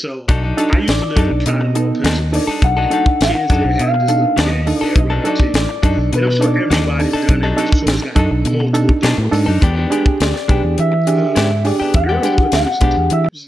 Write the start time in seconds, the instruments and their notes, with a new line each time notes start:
0.28 fingered electric bass B1, clean electric guitar F#3 D4 D#4 A4, kick, closed hi-hat
0.43 clean electric guitar F#3 D4 D#4 A4
0.57 clean electric guitar F#3 D4 D#4 A4, reed electric piano D4 D#4 A4, closed hi-hat
0.73 muted clean electric guitar stroke, kick
0.88 fingered electric bass A1, clean electric guitar D5, snare, closed hi-hat
1.02 muted clean electric guitar stroke
1.16 fingered electric bass F#2, clean electric guitar F#3 D4 D#4 A4, reed electric piano D4 D#4 A4, kick, closed hi-hat
1.31 fingered electric bass B1, muted clean electric guitar stroke
1.46 fingered electric bass B2, clean electric guitar D#5, muted clean electric guitar stroke, closed hi-hat
1.61 muted clean electric guitar stroke
1.75 reed electric piano B3 D#4 A4, muted clean electric guitar stroke, closed hi-hat
2.04 fingered electric bass D#2, clean electric guitar F#3 D4 D#4 A4, snare, closed hi-hat
2.19 muted clean electric guitar stroke
2.32 reed electric piano D4 D#4 A4, clean electric guitar D5, muted clean electric guitar stroke, open hi-hat
2.47 clean electric guitar D4 D#4 A4, muted fingered electric bass stroke
2.62 fingered electric bass B1, clean electric guitar F#5, kick, closed hi-hat
2.77 clean electric guitar F#3 D4 D#4 A4
2.90 clean electric guitar F#3 D4 D#4 A4, reed electric piano D4 D#4 A4, closed hi-hat
3.06 muted clean electric guitar stroke, kick
3.21 fingered electric bass A1, clean electric guitar F#5, snare, closed hi-hat
3.35 muted clean electric guitar stroke
3.50 fingered electric bass F#2, clean electric guitar F#3 D4 D#4 A4, reed electric piano D4 D#4 A4, kick, closed hi-hat
3.64 fingered electric bass B1, muted clean electric guitar stroke
3.79 fingered electric bass B2, clean electric guitar F5, muted clean electric guitar stroke, closed hi-hat
3.94 muted clean electric guitar stroke
4.08 reed electric piano D4 D#4 A4, muted clean electric guitar stroke, closed hi-hat
4.37 fingered electric bass D#2, clean electric guitar F#3 D4 D#4 A4 D#5, snare, closed hi-hat
4.52 muted clean electric guitar stroke
4.66 reed electric piano D4 D#4 A4, muted clean electric guitar stroke, open hi-hat
4.78 clean electric guitar A4 D5, muted fingered electric bass stroke
4.83 clean electric guitar D4 D#4
4.95 fingered electric bass B1, clean electric guitar D#5, kick, closed hi-hat
5.10 clean electric guitar F#3 D4 D#4 A4
5.24 clean electric guitar F#3 D4 D#4 A4, reed electric piano D4 D#4 A4, closed hi-hat
5.28 clean electric guitar D5
5.40 muted clean electric guitar stroke, kick
5.54 fingered electric bass A1, clean electric guitar D5, snare, closed hi-hat
5.69 muted clean electric guitar stroke
5.83 fingered electric bass F#2, clean electric guitar F#3 D4 D#4 A4, reed electric piano D4 D#4 A4, kick, closed hi-hat
5.97 fingered electric bass B1, muted clean electric guitar stroke
6.12 fingered electric bass B2, clean electric guitar B4, muted clean electric guitar stroke, closed hi-hat
6.27 muted clean electric guitar stroke
6.41 reed electric piano D4 D#4 A4, clean electric guitar D5, muted clean electric guitar stroke, closed hi-hat
6.70 fingered electric bass D#2, clean electric guitar F#3 D4 D#4 A4, snare, closed hi-hat
6.85 muted clean electric guitar stroke
6.99 reed electric piano D4 D#4 A4, muted clean electric guitar stroke, open hi-hat
7.13 clean electric guitar D4 D#4 A4, muted fingered electric bass stroke
7.29 fingered electric bass B1, kick, closed hi-hat
7.43 clean electric guitar F#3 D4 D#4 A4
7.57 clean electric guitar F#3 D4 D#4 A4, reed electric piano D4 D#4 A4, closed hi-hat
7.72 muted clean electric guitar stroke, kick
7.86 fingered electric bass A1, snare, closed hi-hat
8.02 muted clean electric guitar stroke
8.15 fingered electric bass F#2, clean electric guitar F#3 D4 D#4 A4, reed electric piano D4 D#4 A4, kick, closed hi-hat
8.31 fingered electric bass B1, muted clean electric guitar stroke
8.45 fingered electric bass B2, muted clean electric guitar stroke, closed hi-hat
8.60 muted clean electric guitar stroke
8.73 reed electric piano D4 D#4 A4, muted clean electric guitar stroke, closed hi-hat
8.89 kick
9.03 fingered electric bass B2, clean electric guitar F#3 D4 D#4 A4, snare, closed hi-hat
9.18 fingered electric bass A2, muted clean electric guitar stroke
9.31 fingered electric bass G#2, reed electric piano D4 D#4 A4, muted clean electric guitar stroke, open hi-hat
9.46 fingered electric bass F#2, clean electric guitar D4 D#4 A4
9.61 fingered electric bass E2, clean electric guitar G#3 B3 D4 G4, kick, closed hi-hat
9.76 clean electric guitar G#3 B3 D4 G4
9.90 clean electric guitar G#3 B3 D4 G4, reed electric piano D4 G4 G#4, closed hi-hat
10.05 muted clean electric guitar stroke, kick
10.20 fingered electric bass D2, clean electric guitar D5, snare, closed hi-hat
10.34 muted clean electric guitar stroke, snare
10.48 fingered electric bass B1, clean electric guitar G#3 B3 D4 G4, reed electric piano D4 G4 G#4, kick, closed hi-hat
10.63 fingered electric bass E2, muted clean electric guitar stroke
10.78 fingered electric bass E3, clean electric guitar E5, muted clean electric guitar stroke, closed hi-hat
10.92 muted clean electric guitar stroke
11.07 reed electric piano D4 G4 G#4, muted clean electric guitar stroke, closed hi-hat
11.36 fingered electric bass G#2, clean electric guitar G#3 B3 D4 G4, snare, closed hi-hat
11.51 muted clean electric guitar stroke
11.64 reed electric piano D4 G4 G#4, clean electric guitar D5, muted clean electric guitar stroke, open hi-hat
11.80 clean electric guitar B3 D4 G4, muted fingered electric bass stroke
11.94 fingered electric bass E2, clean electric guitar F#5, kick, closed hi-hat
12.09 clean electric guitar G#3 B3 D4 G4
12.22 clean electric guitar G#3 B3 D4 G4, reed electric piano D4 G4 G#4, closed hi-hat
12.38 muted clean electric guitar stroke, kick
12.52 fingered electric bass D2, clean electric guitar F#5, snare, closed hi-hat
12.67 muted clean electric guitar stroke
12.81 fingered electric bass B1, clean electric guitar G#3 B3 D4 G4, reed electric piano D4 G4 G#4, kick, closed hi-hat
12.96 fingered electric bass E2, muted clean electric guitar stroke
13.10 fingered electric bass E3, clean electric guitar E5, muted clean electric guitar stroke, closed hi-hat
13.25 muted clean electric guitar stroke